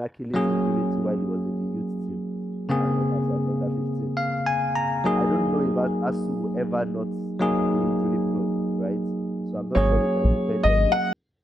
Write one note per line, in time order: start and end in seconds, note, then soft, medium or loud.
0.34 2.65 F#3 medium
0.34 2.66 A#3 medium
0.34 2.66 C#4 medium
0.34 2.66 G#4 medium
2.69 5.00 C#3 medium
2.69 5.01 A#3 medium
2.69 5.01 C4 medium
2.69 5.02 G#4 medium
4.17 4.44 F5 medium
4.46 4.74 G#5 medium
4.75 5.03 A#5 medium
5.04 7.36 F#3 medium
5.04 7.36 A#3 medium
5.04 7.37 D#4 medium
5.04 7.37 G#4 medium
7.40 9.71 F#3 medium
7.40 9.72 A#3 medium
7.40 9.72 D#4 medium
7.40 9.72 G#4 medium
9.75 9.98 G#1 medium
9.75 11.13 F#3 medium
9.75 11.13 A#3 medium
9.75 11.13 C#4 medium
9.75 11.13 G#4 medium
9.75 10.59 C#5 medium
10.24 10.32 A#1 medium
10.63 10.86 G#1 medium
10.63 10.91 D#5 medium
10.92 11.13 F#5 medium